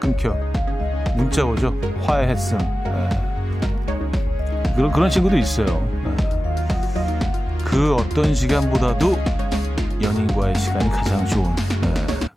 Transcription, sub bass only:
\new Staff \with { instrumentName = "Sub bass" } { \clef bass \time 4/4 \key des \major \tempo 4 = 117 r16 des,16 des,4 des,4 des,4 ges,16 ges,16~ | ges,16 ges,16 ges,4 ges,4 ges,4 des,16 des,16~ | des,16 des,16 des,4 des,4 des,4 des,16 des,16~ | des,16 ees,16 ees,4 ees,4 ees,4 ees,16 ees,16~ |
ees,16 des,16 des,4 des,4 des,4 ges,16 ges,16~ | ges,16 ges,16 ges,4 ges,4 ges,4 des,16 des,16 | }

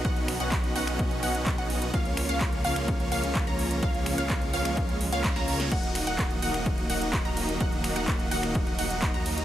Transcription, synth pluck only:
\new Staff \with { instrumentName = "Synth pluck" } { \time 4/4 \key ees \minor \tempo 4 = 127 fis''8. fis''8. fis''4 fis''8. fis''8. | f''8. f''8. f''4 f''8. bes''8. | f''8. f''8. f''4 r16 f''8 bes''8. | ges''8. ges''8. ges''4 ges''8. bes''8. |
ges''8. ges''8. ges''4 ges''8. bes''8. | }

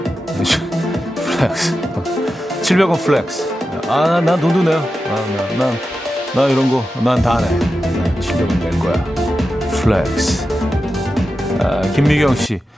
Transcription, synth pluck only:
\new Staff \with { instrumentName = "Synth pluck" } { \time 4/4 \key f \major \tempo 4 = 135 <e' e''>16 f'16 <e' e''>16 f'16 r16 f'16 <e' e''>16 f'16 <e' e''>16 f'16 <d' d''>16 f'16 f'16 <e' e''>16 f'16 f'16 | <f' f''>16 a'16 <f' f''>16 a'16 r16 a'16 <f' f''>16 a'16 <f' f''>16 a'16 <e' e''>16 a'16 a'16 <f' f''>16 a'16 a'16 | <g' g''>16 g'16 <g' g''>16 g'16 r16 g'16 <g' g''>16 g'16 <g' g''>16 g'16 <f' f''>16 g'16 g'16 <g' g''>16 g'16 g'16 | <d' d''>16 f'16 <d' d''>16 f'16 r16 f'16 <d' d''>16 f'16 <c' c''>16 f'16 <bes bes'>16 f'16 r4 |
<e' e''>16 f'16 <e' e''>16 f'16 r16 f'16 <e' e''>16 f'16 <e' e''>16 f'16 <d' d''>16 f'16 f'16 <e' e''>16 f'16 f'16 | <f' f''>16 a'16 <f' f''>16 a'16 r16 a'16 <f' f''>16 a'16 <f' f''>16 a'16 <e' e''>16 a'16 a'16 <f' f''>16 a'16 a'16 | <g' g''>16 g'16 <g' g''>16 g'16 r16 g'16 <g' g''>16 g'16 <g' g''>16 g'16 <f' f''>16 g'16 g'16 <g' g''>16 g'16 g'16 | }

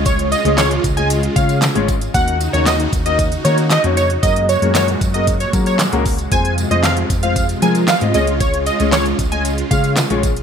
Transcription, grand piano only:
\new Staff \with { instrumentName = "Grand piano" } { \time 4/4 \key des \major \tempo 4 = 115 <aes des' f' aes' des''>8 r16 <aes des' f' aes' des''>8 r8 <aes des' f' aes' ees''>8 r16 <aes des' f' aes' des''>8 r16 <aes des' f' aes' des''>8 r16 | <bes des' ees' ges' bes'>8 r16 <bes des' ees' ges' des''>8 r8 <bes des' ees' ges' bes'>8 r16 <bes des' ees' ges' bes'>8 r16 <bes des' ees' ges' des''>8 r16 | <bes des' ges' aes' bes'>8 r16 <bes des' ges' aes' bes'>8 r8 <bes des' ges' aes' bes'>8 r16 <bes des' ges' aes' bes'>8 r16 <bes des' ges' aes' bes'>8 r16 | <aes c' f' aes' c''>8 r16 <aes c' f' aes' c''>8 r8 <aes c' f' aes' c''>8 r16 <aes c' f' aes' bes'>8 r16 <aes c' f' aes' ees''>16 <aes des' f' aes' des''>8~ |
<aes des' f' aes' des''>8 r16 <aes des' f' aes' des''>8 r8 <aes des' f' aes' ees''>8 r16 <aes des' f' aes' des''>8 r16 <aes des' f' aes' des''>8 r16 | }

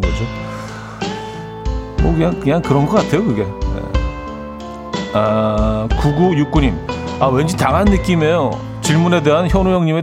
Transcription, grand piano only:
\new Staff \with { instrumentName = "Grand piano" } { \clef bass \time 6/8 \key a \minor \tempo 4. = 61 <a,, a,>8 e8 a4 e8 c'8 | <b,, b,>8 g8 b4 g8 d'8 | <d, d>8 a8 f'4 a8 a'8 | <e,, e,>8 c8 e8 <e,, e,>8 b,8 e8 |
<a,, a,>8 e8 c'4 e8 e'8 | }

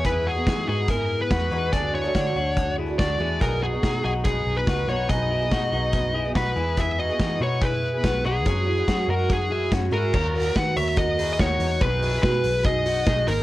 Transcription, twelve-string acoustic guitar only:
\new Staff \with { instrumentName = "Twelve-string acoustic guitar" } { \time 4/4 \key b \major \tempo 4 = 143 <e gis b e' gis'>8. <e gis b e' gis'>8. <gis b e' gis'>8 <gis b e' gis'>8. <b e' gis'>8. <e gis b e' gis'>8 | <d a d' fis' a'>8. <d a d' fis' a'>8. <a d' fis' a'>8 <a d' fis' a'>8. <d' fis' a'>8. <d a d' fis' a'>8 | <b, dis fis b dis' gis'>8. <b, dis fis b dis' gis'>8. <fis b dis' gis'>8 <fis b dis' gis'>8. <fis b dis' gis'>8. <b, dis fis b dis' gis'>8 | <b, dis fis b dis' gis'>8. <b, dis fis b dis' gis'>8. <fis b dis' gis'>8 <fis b dis' gis'>8. <fis b dis' gis'>8. <e gis b e' gis'>8 |
<e gis b e' gis'>8. <e gis b e' gis'>8. <gis b e' gis'>8 <gis b e' gis'>8. <b e' gis'>8. <e gis b e' gis'>8 | <fis gis cis' fis'>8. <fis gis cis' fis'>8. <fis gis cis' fis'>8 <fis gis cis' fis'>8. <gis cis' fis'>8. <fis gis cis' fis'>8 | <dis ais cis' fis'>8. <ais cis' fis'>4.~ <ais cis' fis'>16 <dis ais cis' fis'>8 <dis ais cis' fis'>8 <dis ais cis' fis'>8 | <b, dis gis dis' fis'>8. <gis dis' fis'>4.~ <gis dis' fis'>16 <dis gis dis' fis'>8 <dis gis dis' fis'>8 <gis ais dis' gis'>8 | }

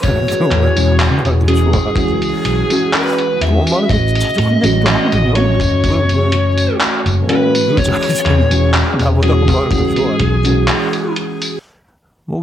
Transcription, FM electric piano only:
\new Staff \with { instrumentName = "FM electric piano" } { \time 4/4 \key e \major \tempo 4 = 62 <e gis cis' fis'>8. <e gis cis' fis'>8 r16 <e gis cis' fis'>16 r16 <e gis cis' fis'>8. <e gis cis' fis'>4~ <e gis cis' fis'>16 | r8. <e a cis' fis'>8. <e a cis' fis'>2 <e gis cis' fis'>8~ | <e gis cis' fis'>8. <e gis cis' fis'>8 r16 <e gis cis' fis'>16 r16 <e gis cis' fis'>8. <e gis cis' fis'>4~ <e gis cis' fis'>16 | }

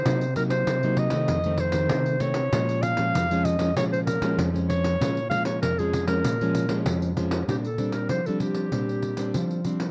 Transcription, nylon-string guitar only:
\new Staff \with { instrumentName = "Nylon-string guitar" } { \clef bass \time 4/4 \key bes \minor \tempo 4 = 97 << { <ges bes ees'>16 r16 <ges bes ees'>8. <ges bes ees'>8 <ees a c'>8 <ees a c'>8 <ees a c'>8. <ees a c'>16 r16 | <f aes des'>8. <f aes des'>8 <f aes des'>8 <f aes des'>16 <f aes des'>8. <f aes des'>8 <f aes des'>8. | <f aes des'>16 r16 <f aes des'>8. <f aes des'>8 <f aes des'>8 <f aes des'>8 <f aes des'>8. <f aes des'>8 | \key bes \major <g c' d'>16 r16 <g c' d'>8. <g c' d'>8. <g c' d'>8. <g c' d'>8. <g c' d'>8 | } \\ { c4 c4 f,4 c4 | bes,4 f,4 bes,4 f,4 | bes,4 f,4 bes,4 f,4 | bes,4 f4 bes,4 f4 | } >> }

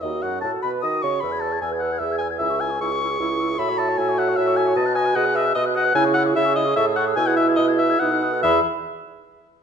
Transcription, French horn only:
\new Staff \with { instrumentName = "French horn" } { \time 3/4 \key e \major \tempo 4 = 151 fis'4 fis'2 | gis'4 b'4 gis'4 | gis'2 e'4 | fis'2.~ |
fis'4 gis'4 fis'4 | e'4 gis'4. r8 | e'2 dis'8 r8 | e8 r2 r8 | }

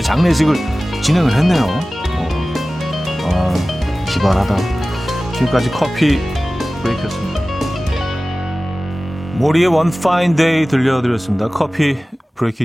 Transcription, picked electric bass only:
\new Staff \with { instrumentName = "Picked electric bass" } { \clef bass \time 4/4 \key ges \lydian \tempo 4 = 118 aes,,8 aes,8. aes,,2 r8. | ees,8 ees,2 ees,4 bes,,8 | bes,,8 bes,8. bes,,2 r8. | ges,,8 ges,,2 ges,,8 aes,,8 ges,,8~ |
ges,,1~ | ges,,1 | }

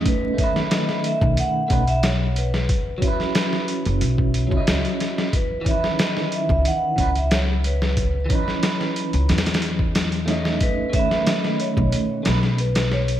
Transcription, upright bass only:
\new Staff \with { instrumentName = "Upright bass" } { \clef bass \time 4/4 \key cis \minor \tempo 4 = 91 r4. r16 b,,16 r8 b,,4. | r4. r16 fis,,16 b,,8. cis,16 cis,16 r8. | r4. r16 cis,16 r8 cis,4.~ | cis,8 r4 r16 cis,16 e,2 |
r4. r16 b,,16 r8 b,,4. | }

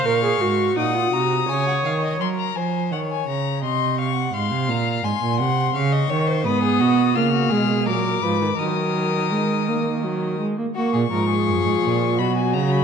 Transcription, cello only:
\new Staff \with { instrumentName = "Cello" } { \clef bass \time 3/4 \key dis \minor \tempo 4 = 84 ais,8 gis,8 ais,8 bis,8 cis8 dis8 | fis8 eis8 dis8 cis8 c4 | aes,16 c16 ais,8 aes,16 ais,16 c8 cis8 dis8 | \key ees \minor aes,8 ces8 des8 ces8 bes,8 aes,8 |
ees2~ ees8 r8 | r16 bes,16 aes,8 ges,16 aes,16 bes,8 b,8 des8 | }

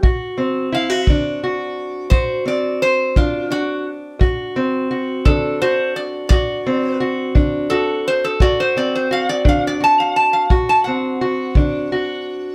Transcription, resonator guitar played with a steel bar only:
\new Staff \with { instrumentName = "Resonator guitar played with a steel bar" } { \time 12/8 \key d \mixolydian \tempo 4. = 57 r4 f''8 d''4. c''8 d''8 c''8 f'8 fis'8 r8 | r4. a'8 c''8 d''8 d''4 r4 a'8 c''16 a'16 | d''16 c''16 d''16 c''16 f''16 d''16 f''16 d''16 a''16 f''16 a''16 f''16 r16 a''16 fis''2~ fis''8 | }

